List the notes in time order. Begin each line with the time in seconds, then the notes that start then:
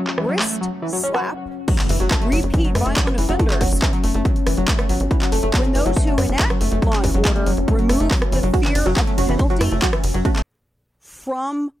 Already playing: F#3 C#4
0.07 clap
0.18 E3, cross-stick
0.29 F#3
0.39 A3, clap
0.50 A3
0.61 F#3
0.82 E3
0.93 F#3
1.03 C#4
1.14 F#4, cross-stick
1.68 F#3 C#4, kick, closed hi-hat, crash, impact
1.79 clap, closed hi-hat
1.89 F#1 E3, open hi-hat
2.00 F#1 F#3, closed hi-hat
2.11 A3, kick, clap, closed hi-hat
2.21 A3, closed hi-hat
2.32 F#1 F#3, open hi-hat
2.43 F#1, closed hi-hat
2.54 E3, kick, closed hi-hat
2.64 F#3, closed hi-hat
2.75 F#2 A3, cross-stick, open hi-hat
2.86 F#1 A3, closed hi-hat
2.96 F#3, kick, clap, closed hi-hat
3.07 cross-stick, closed hi-hat
3.18 F#1 E3, open hi-hat
3.29 F#1 F#3, closed hi-hat
3.39 A3, kick, closed hi-hat
3.50 A3, clap, closed hi-hat
3.61 F#1 F#3, kick, open hi-hat
3.72 F#1, closed hi-hat
3.82 E3, kick, clap, closed hi-hat
3.93 F#3, closed hi-hat
4.04 F#1 A3, open hi-hat
4.14 F#1 A3, closed hi-hat
4.25 F#3, kick, closed hi-hat
4.36 closed hi-hat
4.46 F#1 E3, cross-stick, open hi-hat
4.57 F#1 F#3, closed hi-hat
4.68 A3, kick, clap, closed hi-hat
4.79 A3, cross-stick, closed hi-hat
4.89 G#1 F#3, open hi-hat
5.00 G#1, closed hi-hat
5.11 E3, kick, closed hi-hat
5.21 F#3, clap, closed hi-hat
5.32 F#1 A3, open hi-hat
5.43 F#1 A3, closed hi-hat
5.54 F#3, kick, clap, closed hi-hat
5.64 closed hi-hat
5.75 F#1 E3, open hi-hat
5.86 F#1 F#3, closed hi-hat
5.96 A3, kick, closed hi-hat
6.07 A3, closed hi-hat
6.18 F#2 F#3, cross-stick, open hi-hat
6.29 F#1, closed hi-hat
6.39 E3, kick, clap, closed hi-hat
6.50 F#3, cross-stick, closed hi-hat
6.61 F#1 A3, open hi-hat
6.71 F#1 A3, closed hi-hat
6.82 F#3, kick, closed hi-hat
6.93 clap, closed hi-hat
7.04 F#1 E3, kick, open hi-hat
7.14 F#1 F#3, closed hi-hat
7.25 A3, kick, clap, closed hi-hat
7.36 A3, closed hi-hat
7.46 F#1 F#3, open hi-hat
7.57 F#1, closed hi-hat
7.68 E3, kick, closed hi-hat
7.79 F#3, closed hi-hat
7.89 F#1 A3, cross-stick, open hi-hat
8.00 F#1 A3, closed hi-hat
8.11 F#3, kick, clap, closed hi-hat
8.22 cross-stick, closed hi-hat
8.32 F#1 E3, open hi-hat
8.43 F#1 F#3, closed hi-hat
8.54 F#3 C#4 F#4, kick, closed hi-hat, ride
8.64 E3, clap, closed hi-hat
8.75 F#1, open hi-hat, ride
8.86 F#1 F#3 C#4 F#4, closed hi-hat
8.96 A3, kick, clap, closed hi-hat, ride
9.07 A3, closed hi-hat
9.18 F#1 F#3 C#4 F#4, open hi-hat, ride
9.29 F#1 E3, closed hi-hat
9.39 kick, closed hi-hat, ride
9.50 F#3 C#4 F#4, closed hi-hat
9.61 F#2 A3, cross-stick, open hi-hat, ride
9.71 F#1 A3, closed hi-hat
9.82 F#3 C#4 F#4, kick, clap, closed hi-hat, ride
9.93 E3, cross-stick, closed hi-hat
10.03 F#1, open hi-hat, ride
10.14 F#1 F#3, closed hi-hat
10.25 F#3 A3 C#4 F#4, kick, closed hi-hat, ride
10.35 A3, clap, closed hi-hat